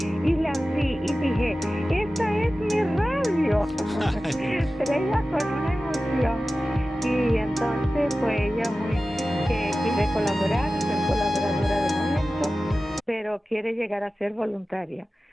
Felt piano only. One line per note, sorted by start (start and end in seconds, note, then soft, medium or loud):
0.00 0.28 D#3 medium
0.00 0.26 G#3 medium
0.28 0.53 D#3 medium
0.54 0.80 C4 medium
0.81 1.07 D#3 medium
1.08 1.34 D#4 medium
1.36 1.61 D#3 medium
1.63 1.88 G#3 medium
1.90 2.15 D#3 medium
2.17 2.42 G#3 medium
2.43 2.69 D#3 medium
2.71 2.97 C4 medium
2.98 3.24 D#3 medium
3.24 3.50 D#4 medium
3.51 3.77 D#3 medium
3.79 4.05 G#3 medium
4.06 4.31 D#3 medium
4.33 4.58 C4 medium
4.60 4.85 D#3 medium
4.86 5.12 D#4 medium
5.12 5.39 D#3 medium
5.40 5.66 G4 loud
5.67 5.93 D#3 medium
5.94 6.20 C4 medium
6.22 6.47 D#3 medium
6.48 6.74 C4 medium
6.75 7.01 D#3 medium
7.02 7.28 D#4 medium
7.29 7.55 D#3 medium
7.57 7.83 G4 medium
7.84 8.10 D#3 medium
8.10 8.36 C4 medium
8.37 8.63 D#3 medium
8.64 8.90 G#3 medium
8.91 9.17 D#3 medium
9.18 9.44 C4 medium
9.45 9.71 D#3 medium
9.72 9.98 D#4 medium
9.99 10.26 D#3 medium
10.27 10.53 G#3 loud
10.53 10.79 D#3 medium
10.81 11.07 G#3 medium
11.08 11.34 D#3 medium
11.35 11.61 C4 medium
11.62 11.88 D#3 medium
11.89 12.15 D#4 medium
12.16 12.42 D#3 medium
12.43 12.69 G#3 medium
12.71 12.96 D#3 medium